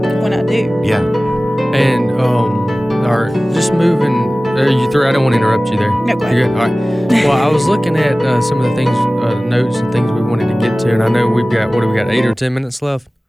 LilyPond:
<<
  \new Staff \with { instrumentName = "Harp" } { \time 4/4 \key e \minor \tempo 4 = 136 <a a'>4 <b b'>4 <a a'>8 <b b'>4 <c' c''>8 | <b b'>4 <b b'>4 <a a'>8 <g g'>4 <fis fis'>8 | <a a'>4 <b b'>4 <a a'>8 <b b'>4 <c' c''>8 | <b b'>4 <b b'>4 <a a'>8 <g g'>8 <fis fis'>8 r8 |
<a a'>4 <b b'>4 <a a'>8 <b b'>4 <c' c''>8 | <b b'>4 <b b'>4 <a a'>8 <g g'>4 <fis fis'>8 | <a a'>4 <b b'>4 <a a'>8 <b b'>4 <c' c''>8 | }
  \new Staff \with { instrumentName = "Tine electric piano" } { \clef bass \time 4/4 \key e \minor <b, e g d'>4 r8 <b, e g d'>4. r8 <b, e g d'>8 | <b, fis a d'>4 r8 <b, fis a d'>8. r16 <b, d a d'>8. r16 <b, fis a d'>8 | <c g a e'>4 r8 <c g a fis'>4. r8 <c g a e'>8 | <b, fis a d'>4 r8 <b, fis a e'>8. r16 <b, fis a d'>8. r16 <b, fis a d'>8 |
<b, e g d'>4 r8 <b, e g d'>4. r8 <b, e g d'>8 | <b, fis a d'>4 r8 <b, fis a d'>8. r16 <b, d a d'>8. r16 <b, fis a d'>8 | <c g a e'>4 r8 <c g a fis'>4. r8 <c g a e'>8 | }
>>